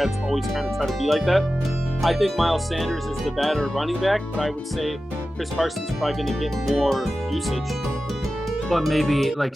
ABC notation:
X:1
M:3/4
L:1/16
Q:"Swing" 1/4=154
K:Dm
V:1 name="Steel-string acoustic guitar"
c2 z2 d4 c2 d2- | d2 z2 e4 d2 =B2- | =B4 ^c4 B2 c2- | ^c8- c2 z2 |
z8 f2 e2 | d2 F2 A2 c2 d2 c2 | =B2 D2 ^F2 B2 ^c2 B2 | A2 B2 ^c2 d2 c2 B2 |]
V:2 name="Accordion"
G12 | F12 | ^G8 ^F4 | E8- E2 z2 |
F4 E2 F6 | G12 | ^G12 | A8- A2 z2 |]
V:3 name="Steel-string acoustic guitar"
[D,F,B,DG]2 z2 [D,F,B,DG] z [B,DG]2 [D,F,B,DG] z [B,DG]2 | [F,CDA]2 z2 [F,CDA] z [CDA]2 [F,CDA] z [CDA]2 | [E,=B,D^G]2 z2 [E,B,DG] z [B,DG]2 [E,B,DG] z [B,DG]2 | [E,G,^CEA]2 z2 [E,G,CEA] z [CEA]2 [E,G,CEA] z [CEA]2 |
[D,F,CDA]2 z2 [D,F,CDA] z [CDA]2 [D,F,CDA] z [CDA]2 | [D,F,B,DA]2 z2 [D,F,B,DA] z [B,DA]2 [D,F,B,DA] z [B,DA]2 | [E,=B,D^G]2 z2 [E,B,DG] z [B,DG]2 [E,B,DG] z [B,DG]2 | [E,G,^CEA]2 z2 [E,G,CEA] z [CEA]2 [E,G,CEA] z [CEA]2 |]
V:4 name="Steel-string acoustic guitar"
[D,F,B,DG]2 z2 [D,F,B,DG] z3 [D,F,B,DG] z3 | [F,CDA]2 z2 [F,CDA] z3 [F,CDA] z3 | [E,=B,D^G=B]2 z2 [E,B,DGB] z3 [E,B,DGB] z3 | [E,G,^CEA]2 z2 [E,G,CEA] z3 [E,G,CEA] z3 |
[D,F,CDA]2 z2 [D,F,CDA] z3 [D,F,CDA] z3 | [D,F,B,DA]2 z2 [D,F,B,DA] z3 [D,F,B,DA] z3 | [E,=B,D^G=B]2 z2 [E,B,DGB] z3 [E,B,DGB] z3 | [E,G,^CEA]2 z2 [E,G,CEA] z3 [E,G,CEA] z3 |]
V:5 name="Upright bass" clef=bass
G,,,12 | F,,,12 | E,,,12 | A,,,12 |
D,,12 | B,,,12 | E,,4 ^C,,4 =B,,,4 | A,,,12 |]